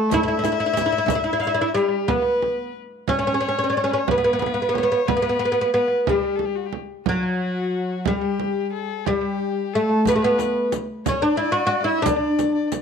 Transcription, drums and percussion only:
0.11 riq, frame drum
0.44 riq, frame drum
0.77 riq, frame drum
1.08 riq, frame drum
1.43 riq
1.77 riq
2.08 frame drum
2.42 frame drum
3.08 frame drum
4.08 frame drum
4.42 frame drum
4.75 frame drum
5.09 frame drum
6.07 frame drum
6.39 frame drum
6.73 frame drum
7.06 frame drum
8.05 frame drum
8.40 frame drum
9.06 frame drum
10.05 riq, frame drum
10.39 riq, frame drum
10.72 riq, frame drum
11.06 riq, frame drum
12.06 riq, frame drum
12.39 riq, frame drum
12.72 riq, frame drum

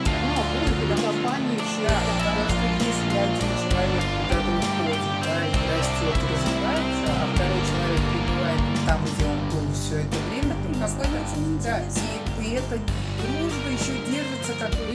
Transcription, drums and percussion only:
0.05 kick, ride
0.36 ride
0.67 kick, ride
0.97 snare, ride
1.28 ride
1.58 ride
1.89 kick, crash
2.19 ride
2.49 kick, ride
2.80 snare, ride
3.10 ride
3.41 ride
3.70 kick, ride
4.01 ride
4.32 kick, ride
4.62 snare, ride
4.93 ride
5.23 ride
5.54 kick, ride
5.84 ride
6.15 kick, ride
6.46 snare, ride
6.76 ride
7.06 ride
7.36 kick, ride
7.67 ride
7.97 kick, ride
8.28 kick
8.59 kick
8.75 snare
8.89 kick
9.05 snare
9.20 kick, closed hi-hat
9.50 closed hi-hat
9.82 closed hi-hat
10.12 snare, closed hi-hat
10.43 kick, closed hi-hat
10.74 closed hi-hat
11.04 kick, closed hi-hat
11.34 closed hi-hat
11.66 closed hi-hat
11.96 snare, closed hi-hat
12.26 kick, closed hi-hat
12.57 closed hi-hat
12.88 kick, crash
13.18 closed hi-hat
13.49 closed hi-hat
13.80 snare, closed hi-hat
14.11 closed hi-hat
14.42 closed hi-hat
14.72 kick, closed hi-hat

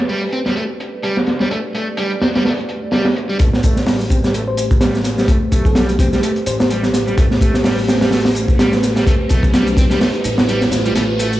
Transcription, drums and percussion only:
0.09 open hi-hat
0.32 closed hi-hat
0.46 snare
0.56 closed hi-hat
0.80 closed hi-hat
1.03 closed hi-hat
1.17 snare
1.26 snare, closed hi-hat
1.40 snare
1.51 closed hi-hat
1.75 closed hi-hat
1.97 closed hi-hat
2.10 closed hi-hat
2.22 snare, open hi-hat
2.35 snare, open hi-hat
2.44 snare, open hi-hat
2.58 closed hi-hat
2.69 closed hi-hat
2.92 snare, open hi-hat
3.05 snare, open hi-hat
3.16 closed hi-hat
3.39 kick, closed hi-hat, shaker
3.53 snare
3.63 kick, closed hi-hat, shaker
3.76 snare, shaker
3.86 snare, open hi-hat, shaker
4.01 shaker
4.10 kick, closed hi-hat, shaker
4.24 snare, shaker
4.34 closed hi-hat, shaker
4.57 closed hi-hat, shaker
4.71 kick, shaker
4.81 snare, closed hi-hat, shaker
4.95 snare, shaker
5.04 snare, closed hi-hat, shaker
5.18 snare, shaker
5.28 kick, closed hi-hat, shaker
5.52 kick, closed hi-hat, shaker
5.65 kick, shaker
5.75 snare, closed hi-hat, shaker
5.89 closed hi-hat, shaker
5.99 kick, closed hi-hat, shaker
6.13 snare, shaker
6.23 closed hi-hat, shaker
6.36 closed hi-hat
6.46 closed hi-hat, shaker
6.60 snare, shaker
6.70 closed hi-hat, shaker
6.83 snare, shaker
6.94 snare, closed hi-hat, shaker
7.08 shaker
7.18 kick, closed hi-hat, shaker
7.31 snare
7.41 kick, closed hi-hat, shaker
7.54 snare, shaker
7.64 snare, open hi-hat, shaker
7.79 shaker
7.88 snare, open hi-hat, shaker
8.01 snare, open hi-hat, shaker
8.11 snare, open hi-hat, shaker
8.25 snare, open hi-hat
8.35 closed hi-hat, shaker
8.48 kick, shaker
8.59 snare, closed hi-hat, shaker
8.73 snare, shaker
8.83 snare, closed hi-hat, shaker
8.96 snare, shaker
9.07 kick, closed hi-hat, shaker
9.29 kick, closed hi-hat, shaker
9.43 kick, shaker
9.54 snare, closed hi-hat, shaker
9.67 closed hi-hat, shaker
9.77 kick, closed hi-hat, shaker
9.90 snare, shaker
10.01 snare, open hi-hat, shaker
10.14 closed hi-hat
10.24 closed hi-hat, shaker
10.38 snare, shaker
10.49 closed hi-hat, shaker
10.62 snare, shaker
10.72 snare, closed hi-hat, shaker
10.86 shaker
10.95 snare, closed hi-hat, shaker
11.19 closed hi-hat, shaker
11.33 shaker

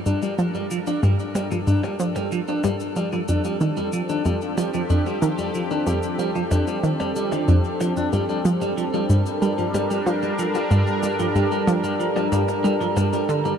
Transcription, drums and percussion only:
0.06 cabasa
0.22 cabasa
0.38 cabasa
0.55 cabasa
0.71 cabasa
0.87 cabasa
1.03 cabasa
1.19 cabasa
1.35 percussion blips, cabasa
1.51 cabasa
1.67 cabasa
1.83 percussion blips, cabasa
2.00 cabasa
2.16 percussion blips, cabasa
2.32 cabasa
2.48 cabasa
2.64 percussion blips, cabasa
2.80 cabasa
2.96 cabasa
3.12 cabasa
3.28 cabasa
3.44 cabasa
3.61 cabasa
3.77 cabasa
3.93 cabasa
4.09 cabasa
4.25 cabasa
4.41 cabasa
4.58 percussion blips, cabasa
4.74 cabasa
4.90 cabasa
5.06 cabasa
5.22 cabasa
5.38 cabasa
5.54 cabasa
5.71 cabasa
5.87 cabasa
6.03 cabasa
6.19 cabasa
6.35 cabasa
6.51 percussion blips, cabasa
6.67 cabasa
6.84 cabasa
7.00 percussion blips, cabasa
7.16 cabasa
7.32 percussion blips, cabasa
7.48 cabasa
7.64 cabasa
7.81 percussion blips, cabasa
7.97 cabasa
8.13 cabasa
8.29 cabasa
8.45 cabasa
8.61 cabasa
8.78 cabasa
8.94 cabasa
9.10 cabasa
9.26 cabasa
9.42 cabasa
9.58 cabasa
9.74 percussion blips, cabasa
9.91 cabasa
10.07 cabasa
10.22 cabasa
10.39 cabasa
10.55 cabasa
10.71 cabasa
10.87 cabasa
11.03 cabasa
11.19 cabasa
11.36 cabasa
11.52 cabasa
11.68 percussion blips, cabasa
11.84 cabasa
12.00 cabasa
12.16 percussion blips, cabasa
12.32 cabasa
12.48 percussion blips, cabasa
12.65 cabasa
12.81 cabasa
12.97 percussion blips, cabasa
13.13 cabasa
13.29 cabasa
13.45 cabasa

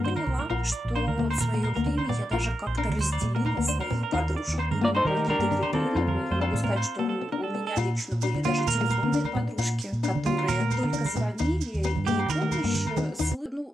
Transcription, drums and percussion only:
0.04 high conga
0.16 high conga, low agogo
0.27 low conga
0.38 low conga
0.50 low agogo
0.96 low agogo
1.07 high conga
1.18 low conga
1.31 low agogo
1.40 high conga, low conga
1.63 low conga, low agogo
1.86 high conga
1.98 high conga, low agogo
2.09 low conga
2.32 low agogo
2.77 low agogo
2.89 high conga
2.99 low conga
3.12 low agogo
3.22 high conga, low conga
3.45 low conga, low agogo
3.69 high conga
3.80 high conga, low agogo
3.91 low conga
4.14 low agogo
4.60 low agogo
4.71 high conga
4.95 low agogo
5.05 high conga, low conga
5.28 low conga, low agogo
5.50 high conga
5.62 high conga, low agogo
5.73 low conga
5.96 low agogo
6.08 high conga
6.42 low agogo
6.54 high conga
6.64 low conga
6.77 low agogo
7.76 low agogo, maracas
8.00 maracas
8.11 maracas
8.21 low agogo, maracas
8.34 high conga
8.44 low conga, maracas
8.58 low agogo
8.67 high conga, low conga, maracas
8.80 maracas
8.90 low conga, low agogo, maracas
9.12 high conga, maracas
9.24 high conga, low agogo
9.35 low conga
9.58 low agogo, maracas
9.81 maracas
9.93 maracas
10.04 low agogo, maracas
10.15 high conga
10.26 low conga, maracas
10.38 low agogo
10.48 high conga, low conga, maracas
10.60 maracas
10.71 low conga, low agogo, maracas
10.93 high conga, maracas
11.05 high conga, low agogo
11.16 low conga, maracas
11.38 low agogo, maracas
11.61 maracas
11.74 maracas
11.84 low agogo, maracas
11.96 high conga
12.06 low conga, maracas
12.19 low agogo
12.29 high conga, low conga, maracas
12.41 maracas
12.51 low conga, low agogo, maracas
12.74 high conga, maracas
12.86 high conga, low agogo
12.97 low conga, maracas
13.19 low agogo, maracas
13.31 high conga, maracas

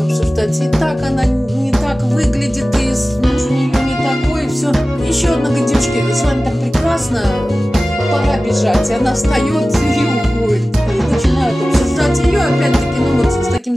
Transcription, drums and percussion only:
0.10 closed hi-hat
0.22 kick, closed hi-hat
0.48 open hi-hat
0.61 closed hi-hat
0.73 kick, snare, clap, closed hi-hat, tambourine
0.97 open hi-hat
1.10 closed hi-hat
1.23 kick, closed hi-hat
1.48 open hi-hat
1.61 closed hi-hat
1.73 kick, snare, clap, closed hi-hat, tambourine
1.99 open hi-hat
2.11 closed hi-hat
2.23 kick, closed hi-hat
2.49 open hi-hat
2.61 closed hi-hat
2.73 kick, snare, clap, closed hi-hat, tambourine
2.97 open hi-hat
3.10 closed hi-hat
3.23 kick, crash
3.49 open hi-hat
3.61 closed hi-hat
3.73 kick, snare, clap, closed hi-hat, tambourine
4.00 open hi-hat
4.12 closed hi-hat
4.24 kick, closed hi-hat
4.49 open hi-hat
4.62 closed hi-hat
4.73 kick, snare, clap, closed hi-hat, tambourine
4.98 open hi-hat
5.11 closed hi-hat
5.24 kick, closed hi-hat
5.49 open hi-hat
5.62 closed hi-hat
5.74 kick, snare, clap, closed hi-hat, tambourine
6.00 open hi-hat
6.12 closed hi-hat
6.24 kick, closed hi-hat
6.50 open hi-hat
6.63 closed hi-hat
6.73 kick, snare, clap, closed hi-hat, tambourine
6.99 open hi-hat
7.11 closed hi-hat
7.24 kick, closed hi-hat
7.49 open hi-hat
7.61 closed hi-hat
7.74 kick, snare, clap, closed hi-hat, tambourine
8.00 open hi-hat
8.12 closed hi-hat
8.24 kick, closed hi-hat
8.49 open hi-hat
8.62 closed hi-hat
8.74 kick, snare, clap, closed hi-hat, tambourine
8.98 open hi-hat
9.11 closed hi-hat
9.24 kick, closed hi-hat
9.49 open hi-hat
9.61 closed hi-hat
9.74 kick, snare, clap, closed hi-hat, tambourine
10.00 open hi-hat
10.11 closed hi-hat
10.23 kick, closed hi-hat
10.49 open hi-hat
10.62 closed hi-hat
10.74 kick, snare, tambourine
10.87 snare
10.99 snare
11.11 snare
11.24 kick, crash
11.49 open hi-hat
11.61 closed hi-hat
11.74 kick, snare, clap, closed hi-hat, tambourine
12.00 open hi-hat
12.12 closed hi-hat
12.24 kick, closed hi-hat
12.49 open hi-hat
12.62 closed hi-hat
12.74 kick, snare, clap, closed hi-hat, tambourine
12.98 open hi-hat
13.11 closed hi-hat
13.23 kick, closed hi-hat
13.48 open hi-hat

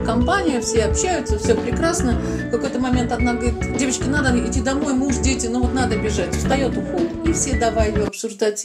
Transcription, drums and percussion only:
0.21 kick, closed hi-hat
0.47 snare, closed hi-hat, muted conga, high conga
0.76 closed hi-hat, muted conga, low conga
0.91 kick
1.02 closed hi-hat, high conga
1.30 kick, snare, open hi-hat, high conga
1.57 snare, closed hi-hat
1.72 kick, high conga
1.84 closed hi-hat, low conga
1.99 kick
2.11 kick, closed hi-hat, muted conga
2.39 closed hi-hat, muted conga
2.65 snare, closed hi-hat, high conga
2.93 kick, closed hi-hat, muted conga, low conga
3.08 snare
3.20 kick, closed hi-hat, high conga
3.47 kick, snare, open hi-hat, muted conga, high conga
3.73 snare, closed hi-hat, muted conga
3.89 high conga
4.01 closed hi-hat, low conga
4.28 kick, closed hi-hat, muted conga
4.55 kick, closed hi-hat
4.81 snare, closed hi-hat, high conga
4.98 high conga
5.09 closed hi-hat, muted conga, low conga
5.24 kick, snare
5.36 closed hi-hat, muted conga, high conga
5.63 kick, snare, open hi-hat, muted conga, high conga
5.91 snare
6.06 snare, high conga
6.18 snare, muted conga, low conga
6.33 snare
6.45 kick, crash
6.72 closed hi-hat, muted conga
6.98 snare, clap, closed hi-hat, high conga
7.26 kick, closed hi-hat, muted conga, low conga
7.41 snare
7.53 kick, closed hi-hat, high conga
7.79 kick, snare, clap, open hi-hat, muted conga, high conga

